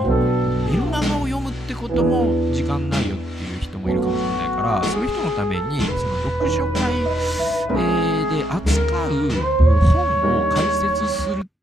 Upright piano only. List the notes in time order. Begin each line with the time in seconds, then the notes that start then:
Already playing: G5
0.04 F#3 B3
0.08 D4 A4
1.89 E3 B3
1.97 D4 G#4
3.84 F#3 B3 C#4
3.89 A3
6.40 D#3 C#4 B4
6.74 C#5
7.05 D#5
7.39 E5
7.69 G#3 C4 C#4 A#4
10.22 G3 C#4 D#4 A#4